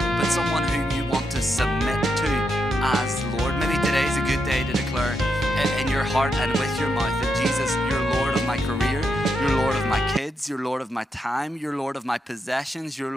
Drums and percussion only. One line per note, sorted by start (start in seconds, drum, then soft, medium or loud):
0.00 kick medium
0.00 closed hi-hat medium
0.23 snare medium
0.23 closed hi-hat medium
0.46 closed hi-hat medium
0.68 kick medium
0.68 closed hi-hat medium
0.90 kick medium
0.90 closed hi-hat medium
1.13 snare loud
1.13 closed hi-hat medium
1.36 kick medium
1.36 closed hi-hat medium
1.58 kick loud
1.58 closed hi-hat medium
1.81 kick medium
1.81 closed hi-hat medium
2.03 snare medium
2.03 closed hi-hat medium
2.26 kick medium
2.26 closed hi-hat medium
2.49 closed hi-hat medium
2.71 kick medium
2.71 closed hi-hat medium
2.94 snare loud
2.94 closed hi-hat medium
3.16 closed hi-hat medium
3.39 kick loud
3.39 closed hi-hat medium
3.61 kick medium
3.61 closed hi-hat medium
3.84 snare medium
3.84 closed hi-hat medium
4.06 closed hi-hat medium
4.29 kick medium
4.29 closed hi-hat medium
4.51 kick medium
4.51 snare soft
4.51 closed hi-hat medium
4.74 snare loud
4.74 closed hi-hat medium
4.97 kick medium
4.97 open hi-hat medium
5.20 kick loud
5.20 closed hi-hat medium
5.42 kick medium
5.42 closed hi-hat medium
5.64 snare loud
5.64 closed hi-hat medium
5.87 kick medium
5.87 closed hi-hat medium
6.10 closed hi-hat medium
6.32 kick medium
6.32 snare soft
6.32 closed hi-hat medium
6.54 snare loud
6.54 closed hi-hat medium
6.77 closed hi-hat medium
7.00 kick medium
7.00 closed hi-hat medium
7.23 kick medium
7.23 closed hi-hat medium
7.45 snare medium
7.45 closed hi-hat medium
7.68 closed hi-hat medium
7.91 kick medium
7.91 closed hi-hat medium
8.13 kick medium
8.13 snare soft
8.13 closed hi-hat medium
8.36 snare loud
8.36 closed hi-hat medium
8.58 kick medium
8.58 closed hi-hat medium
8.81 kick loud
8.81 closed hi-hat medium
9.03 kick medium
9.03 closed hi-hat medium
9.25 snare medium
9.25 closed hi-hat medium
9.48 kick medium
9.48 closed hi-hat medium
9.71 closed hi-hat medium
9.93 kick medium
9.93 closed hi-hat medium